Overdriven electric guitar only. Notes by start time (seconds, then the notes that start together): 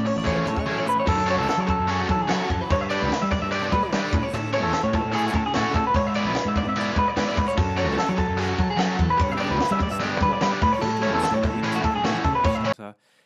0.06 muted overdriven electric guitar stroke
0.24 E3 A3 C#4 E4
0.47 muted overdriven electric guitar stroke
0.66 E3 A3 C#4 E4
0.86 muted overdriven electric guitar stroke
1.06 muted overdriven electric guitar stroke
1.26 C#4 F#4 A4 C#5
1.47 muted overdriven electric guitar stroke
1.67 muted overdriven electric guitar stroke
1.88 C#4 F#4 A4 C#5
2.09 muted overdriven electric guitar stroke
2.28 C#4 F#4 A4 C#5
2.48 muted overdriven electric guitar stroke
2.70 muted overdriven electric guitar stroke
2.90 D4 G4 B4 D5
3.11 muted overdriven electric guitar stroke
3.31 muted overdriven electric guitar stroke
3.51 D4 G4 B4 D5
3.72 muted overdriven electric guitar stroke
3.93 D4 G4 B4 D5
4.14 muted overdriven electric guitar stroke
4.34 muted overdriven electric guitar stroke
4.53 C#4 E4 A4 C#5
4.73 muted overdriven electric guitar stroke
4.94 muted overdriven electric guitar stroke
5.13 C#4 E4 A4 C#5
5.34 muted overdriven electric guitar stroke
5.56 C#4 E4 A4 C#5
5.77 muted overdriven electric guitar stroke
5.96 muted overdriven electric guitar stroke
6.16 B3 E4 B4 D5
6.35 muted overdriven electric guitar stroke
6.57 muted overdriven electric guitar stroke
6.76 B3 E4 B4 D5
6.97 muted overdriven electric guitar stroke
7.16 B3 E4 B4 D5
7.37 muted overdriven electric guitar stroke
7.57 muted overdriven electric guitar stroke
7.77 F#3 C#4 F#4 A4
7.97 muted overdriven electric guitar stroke
8.16 muted overdriven electric guitar stroke
8.37 F#3 C#4 F#4 A4
8.58 muted overdriven electric guitar stroke
8.77 F#3 C#4 F#4 A4
8.97 muted overdriven electric guitar stroke
9.17 muted overdriven electric guitar stroke
9.38 G3 B3 D4 G4
9.59 muted overdriven electric guitar stroke
9.79 muted overdriven electric guitar stroke
10.00 G3 B3 D4 G4
10.21 muted overdriven electric guitar stroke
10.41 G3 B3 D4 G4
10.62 muted overdriven electric guitar stroke
10.82 muted overdriven electric guitar stroke
11.02 E3 A3 C#4 E4
11.24 muted overdriven electric guitar stroke
11.43 muted overdriven electric guitar stroke
11.63 E3 A3 C#4 E4
11.84 muted overdriven electric guitar stroke
12.04 E3 A3 C#4 E4
12.24 muted overdriven electric guitar stroke
12.44 muted overdriven electric guitar stroke
12.65 E3 A3 C#4 E4